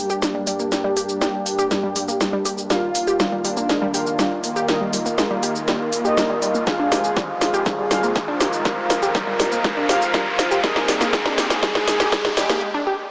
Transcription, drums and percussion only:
0.10 shaker
0.22 snare, shaker
0.47 open hi-hat, shaker
0.59 shaker
0.72 snare, shaker
0.97 open hi-hat, shaker
1.09 shaker
1.21 snare, shaker
1.46 open hi-hat, shaker
1.59 shaker
1.71 snare, shaker
1.96 open hi-hat, shaker
2.08 shaker
2.21 snare, shaker
2.45 open hi-hat, shaker
2.58 shaker
2.70 snare, shaker
2.95 open hi-hat, shaker
3.07 shaker
3.20 snare, shaker
3.45 open hi-hat, shaker
3.57 shaker
3.69 snare, shaker
3.94 open hi-hat, shaker
4.07 shaker
4.19 snare, shaker
4.44 open hi-hat, shaker
4.56 shaker
4.69 snare, shaker
4.93 open hi-hat, shaker
5.06 shaker
5.18 snare, shaker
5.43 open hi-hat, shaker
5.55 shaker
5.68 snare, shaker
5.93 open hi-hat, shaker
6.05 shaker
6.17 snare, shaker
6.42 open hi-hat, shaker
6.55 shaker
6.67 kick, snare, shaker
6.92 snare, open hi-hat, shaker
7.04 shaker
7.16 kick, snare, shaker
7.41 snare, open hi-hat, shaker
7.54 shaker
7.66 kick, snare, shaker
7.91 snare, open hi-hat, shaker
8.03 shaker
8.16 kick, snare, shaker
8.40 snare, open hi-hat, shaker
8.53 shaker
8.65 kick, snare, shaker
8.90 snare, open hi-hat, shaker
9.02 shaker
9.15 kick, snare, shaker
9.40 snare, open hi-hat, shaker
9.52 shaker
9.64 kick, snare, shaker
9.89 snare, open hi-hat, shaker
10.02 shaker
10.14 kick, snare, shaker
10.39 snare, open hi-hat, shaker
10.51 shaker
10.64 kick, snare, shaker
10.76 snare
10.88 snare, open hi-hat, shaker
11.01 snare, shaker
11.13 kick, snare, shaker
11.26 snare
11.38 snare, open hi-hat, shaker
11.50 snare, shaker
11.63 kick, snare, shaker
11.75 snare
11.88 snare, open hi-hat, shaker
12.00 snare, shaker
12.12 kick, snare, shaker
12.25 snare
12.37 snare, open hi-hat, shaker
12.50 snare, shaker

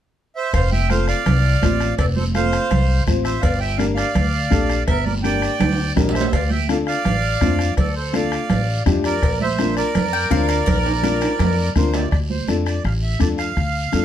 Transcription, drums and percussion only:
0.53 bombo low, bombo rim, cowbell, long guiro
0.72 high conga
0.90 bombo rim, high conga, short guiro
1.08 bombo rim, short guiro
1.26 bombo rim, cowbell, low conga, long guiro
1.63 bombo low, bombo rim, high conga, low timbale, short guiro
1.80 bombo rim, short guiro
1.99 bombo low, bombo rim, cowbell, long guiro
2.16 high conga
2.35 bombo rim, high conga, short guiro
2.53 bombo rim, short guiro
2.70 bombo rim, cowbell, low conga, long guiro
3.07 bombo low, bombo rim, high conga, short guiro
3.25 bombo rim, short guiro
3.43 bombo low, bombo rim, cowbell, long guiro
3.79 bombo rim, high conga, short guiro
3.98 bombo rim, short guiro
4.15 bombo rim, cowbell, low conga, long guiro
4.51 bombo low, bombo rim, high conga, short guiro
4.70 bombo rim, short guiro
4.88 bombo low, bombo rim, cowbell, long guiro
5.06 high conga
5.24 bombo rim, high conga, short guiro
5.42 bombo rim, short guiro
5.60 bombo rim, cowbell, low conga, high timbale, long guiro
5.72 high timbale
5.97 bombo low, bombo rim, high conga, low conga, low timbale, short guiro
6.09 low timbale
6.15 bombo rim, short guiro
6.21 low timbale
6.33 bombo low, bombo rim, cowbell, long guiro
6.50 high conga
6.69 bombo rim, high conga, short guiro
6.87 bombo rim, short guiro
7.05 bombo rim, cowbell, low conga, long guiro
7.41 bombo low, bombo rim, high conga, low timbale, short guiro
7.59 bombo rim, short guiro
7.77 bombo low, bombo rim, cowbell, low conga, long guiro
8.14 bombo rim, high conga, short guiro
8.32 bombo rim, short guiro
8.49 bombo rim, cowbell, low conga, long guiro
8.86 bombo low, bombo rim, high conga, low conga, low timbale, short guiro
9.04 bombo rim, short guiro
9.22 bombo low, bombo rim, cowbell, long guiro
9.40 high conga
9.58 bombo rim, high conga, short guiro
9.77 bombo rim, short guiro
9.95 bombo rim, cowbell, low conga, long guiro
10.31 bombo low, bombo rim, high conga, low timbale, short guiro
10.49 bombo rim, short guiro
10.67 bombo low, bombo rim, cowbell, low conga, high timbale, long guiro
10.86 high timbale
11.03 bombo rim, high conga, short guiro
11.21 bombo rim, high timbale, short guiro
11.39 bombo rim, cowbell, low conga, low timbale, long guiro
11.76 bombo low, bombo rim, high conga, short guiro
11.94 bombo rim, low timbale, short guiro
12.11 bombo low, bombo rim, long guiro
12.30 high conga
12.48 bombo rim, high conga, short guiro
12.66 bombo rim, short guiro
12.84 bombo rim, long guiro
13.20 bombo low, bombo rim, high conga, short guiro
13.38 bombo rim, short guiro
13.56 bombo low, bombo rim, long guiro
13.92 bombo rim, high conga, short guiro

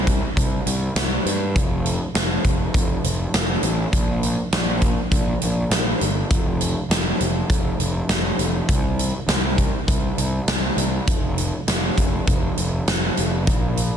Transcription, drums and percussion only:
0.07 kick, closed hi-hat
0.37 kick, closed hi-hat
0.67 closed hi-hat
0.96 snare, closed hi-hat
1.26 closed hi-hat
1.56 kick, closed hi-hat
1.86 closed hi-hat
2.15 snare, closed hi-hat
2.45 kick, closed hi-hat
2.74 kick, closed hi-hat
3.04 closed hi-hat
3.34 snare, closed hi-hat
3.63 closed hi-hat
3.93 kick, closed hi-hat
4.23 closed hi-hat
4.52 snare, closed hi-hat
4.82 kick, closed hi-hat
5.12 kick, closed hi-hat
5.41 closed hi-hat
5.71 snare, closed hi-hat
6.01 closed hi-hat
6.31 kick, closed hi-hat
6.61 closed hi-hat
6.91 snare, closed hi-hat
7.20 closed hi-hat
7.50 kick, closed hi-hat
7.80 closed hi-hat
8.09 snare, closed hi-hat
8.39 closed hi-hat
8.69 kick, closed hi-hat
8.99 closed hi-hat
9.28 snare, closed hi-hat
9.58 kick, closed hi-hat
9.88 kick, closed hi-hat
10.18 closed hi-hat
10.48 snare, closed hi-hat
10.78 closed hi-hat
11.07 kick, closed hi-hat
11.38 closed hi-hat
11.68 snare, closed hi-hat
11.98 kick, closed hi-hat
12.27 kick, closed hi-hat
12.57 closed hi-hat
12.88 snare, closed hi-hat
13.17 closed hi-hat
13.47 kick, closed hi-hat
13.77 closed hi-hat

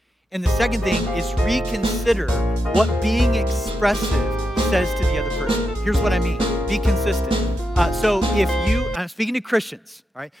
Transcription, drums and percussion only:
0.46 kick, closed hi-hat
0.73 closed hi-hat
0.91 snare, closed hi-hat
1.19 snare, closed hi-hat
1.37 kick, closed hi-hat
1.65 snare, closed hi-hat
1.83 snare, closed hi-hat
2.09 closed hi-hat
2.28 kick, closed hi-hat
2.56 closed hi-hat
2.74 snare, closed hi-hat
3.01 closed hi-hat
3.19 kick, closed hi-hat
3.47 snare, closed hi-hat
3.65 snare
3.93 snare
4.02 snare
4.11 kick, closed hi-hat
4.38 closed hi-hat
4.57 snare, closed hi-hat
4.84 closed hi-hat
5.02 kick, closed hi-hat
5.30 snare, closed hi-hat
5.49 snare, closed hi-hat
5.75 closed hi-hat
5.94 kick, closed hi-hat
6.21 closed hi-hat
6.40 snare, closed hi-hat
6.67 snare, closed hi-hat
6.85 kick, closed hi-hat
7.12 closed hi-hat
7.31 snare, closed hi-hat
7.57 closed hi-hat
7.76 kick, closed hi-hat
8.02 closed hi-hat
8.21 snare, closed hi-hat
8.49 closed hi-hat
8.66 kick, closed hi-hat

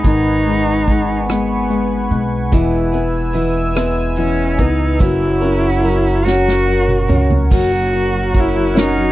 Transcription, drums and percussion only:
0.04 kick, closed hi-hat
0.47 closed hi-hat
0.88 kick, closed hi-hat
1.29 cross-stick, closed hi-hat
1.70 closed hi-hat
2.11 closed hi-hat
2.52 kick, closed hi-hat
2.94 closed hi-hat
3.35 closed hi-hat
3.76 cross-stick, closed hi-hat
4.17 closed hi-hat
4.58 kick, closed hi-hat
5.00 kick, closed hi-hat
5.42 closed hi-hat
5.84 closed hi-hat
6.27 snare
6.48 snare
6.88 mid tom
7.09 mid tom
7.30 floor tom
7.51 kick, crash
7.94 ride
8.35 kick, ride
8.77 snare, ride

